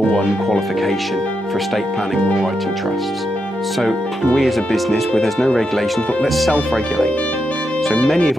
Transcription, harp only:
X:1
M:3/4
L:1/16
Q:1/4=86
K:Gm
V:1 name="Harp"
G B f G B B G f f G f d | G B f G B B G f f G f d | F A e F A A F e e F e c | C E c C E E C c c C c G |]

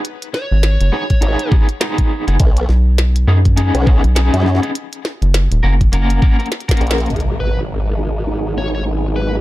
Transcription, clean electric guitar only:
X:1
M:4/4
L:1/16
Q:"Swing 16ths" 1/4=102
K:G#m
V:1 name="Clean electric guitar"
z6 [B,DFG] z [B,DFG]2 [B,DFG] z [B,DFG]3 [B,DFG] | z6 [B,CDG] z [B,CDG]2 [B,CDG] z [B,CDG]3 [B,CDG] | z6 [A,CFA] z [A,CFA]2 [A,CFA] [A,CFA] z [A,CFA]3 | z6 [B,DFG] z [B,DFG]2 [B,DFG] z [B,DFG]3 [B,DFG] |]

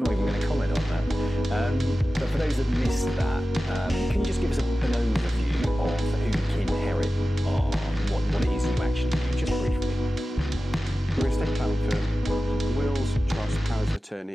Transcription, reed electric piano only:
X:1
M:4/4
L:1/8
Q:"Swing 16ths" 1/4=86
K:G#m
V:1 name="Reed electric piano"
[B,DGB]3 [B,DGB]4- [B,DGB] | [A,CFA]3 [A,CFA]4- [A,CFA] | [B,DGB]3 [B,DGB]4- [B,DGB] | [B,DFB]3 [B,DFB]4- [B,DFB] |
[B,DGB]3 [B,DGB]4- [B,DGB] |]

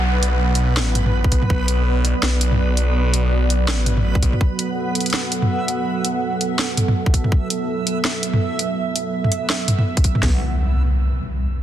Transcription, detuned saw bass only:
X:1
M:4/4
L:1/8
Q:"Swing 16ths" 1/4=165
K:Bm
V:1 name="Detuned saw bass" clef=bass
B,,,4 A,,,2 z B,,, | B,,,3 z B,,,4- | B,,,4 A,,,2 z B,,, | z8 |
z8 | z8 | z8 | B,,, z6 z |]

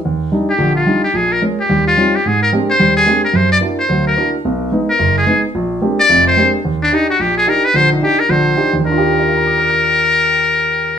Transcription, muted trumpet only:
X:1
M:4/4
L:1/16
Q:"Swing" 1/4=218
K:Eb
V:1 name="Muted trumpet"
z6 G4 F4 G2 | A2 B2 z2 G4 F4 G2 | A2 B2 z2 c4 A4 B2 | c2 d2 z2 c4 B4 z2 |
z6 B4 ^G4 z2 | z6 d4 c4 z2 | z2 D2 E2 _G2 =G2 A2 B2 _c2 | c2 E2 G2 B2 c6- c z |
B16- | B16 |]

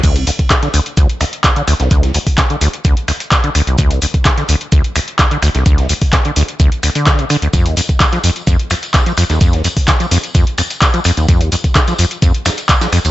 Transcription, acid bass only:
X:1
M:4/4
L:1/16
Q:1/4=128
K:Cmix
V:1 name="Acid bass" clef=bass
D,, C,, D,, z C, D, D,, z D,, z D,, z2 D, D,, C,, | D,, C,, D,, z C, D, D,, z D,, z D,, z2 D, D,, C,, | D,, C,, D,, z C, D, D,, z D,, z D,, z2 D, D,, C,, | D,, C,, D,, z C, D, D,, z D,, z D,, D,2 C, D, D,, |
F,, _E,, F,, z _E, F, F,, z F,, z F,, z2 F, F,, E,, | F,, _E,, F,, z _E, F, F,, z F,, z F,, z2 F, F,, E,, | F,, _E,, F,, z _E, F, F,, z F,, z F,, z2 F, F,, E,, |]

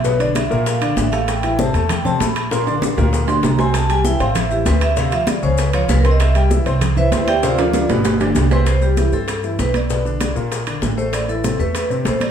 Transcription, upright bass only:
X:1
M:4/4
L:1/8
Q:1/4=195
K:C
V:1 name="Upright bass" clef=bass
B,,,3 ^A,,,3 =A,,,2- | A,,,3 E,,3 _B,,,2- | _B,,,3 D,,3 C,,2- | C,,3 A,,,3 D,,2- |
D,,3 _D,,3 C,,2- | C,,3 C,,3 D,,2- | D,,3 G,,,3 C,,2- | C,,3 G,,3 B,,,2- |
B,,,3 ^A,,,3 =A,,,2- | A,,,3 E,,3 _B,,,2 |]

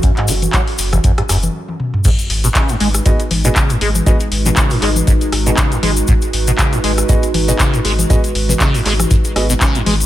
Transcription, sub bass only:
X:1
M:4/4
L:1/8
Q:"Swing 16ths" 1/4=119
K:G#m
V:1 name="Sub bass" clef=bass
z F,,, z F,,, z F,,, z2 | z G,,, z G,,, z G,,, z G,,, | z G,,, z G,,, z G,,, z G,,, | z G,,, z G,,, z G,,, z G,,, |
z G,,, z G,,, z G,,, z G,,, |]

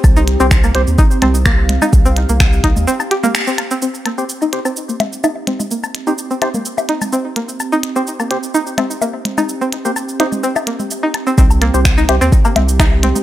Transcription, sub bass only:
X:1
M:4/4
L:1/16
Q:"Swing 16ths" 1/4=127
K:Cm
V:1 name="Sub bass" clef=bass
C,,3 C,,3 C,, E,, z2 C,,4- C,, z | C,,3 C,,3 C,, E,, z8 | z16 | z16 |
z16 | z16 | C,,3 C,,3 C,, E,, z2 C,,4- C,, z |]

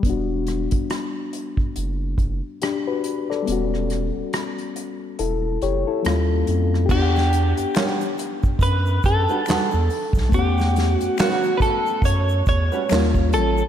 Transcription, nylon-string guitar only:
X:1
M:4/4
L:1/16
Q:"Swing 16ths" 1/4=70
K:Em
V:1 name="Nylon-string guitar"
z16 | z16 | z4 [G,DFB] z6 [G,DFB] [G,DFB] z3 | z4 [G,^CFB] z6 [G,CFB] [G,C^E^A] z3 |]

